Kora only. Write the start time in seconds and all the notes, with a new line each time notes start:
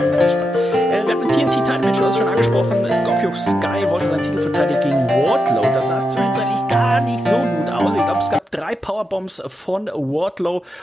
Already playing: G2 D3 D5
0.20 F3
0.74 C4
0.93 G4
1.29 C3
1.47 G4
1.83 G3
2.01 G4
2.37 A#2
2.91 F3
3.10 C5
3.46 G2
3.64 D5
4.00 D3
4.18 D5
4.54 F3
5.09 C4
5.26 G4
5.63 C3
5.81 G4
6.17 G3
6.35 G4
6.70 A#2
7.25 F3
7.43 C5
7.80 G2
7.98 D5
8.34 D3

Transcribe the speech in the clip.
bin mal gespannt. Äh, wir hatten ein TNT-Title-Match, du hast es schon angesprochen. Scorpio Sky wollte seinen Titel verteidigen gegen Wardlow. Da sah es zwischenzeitlich gar nicht so gut aus. Ich glaube, es gab drei Powerbombs von Wardlow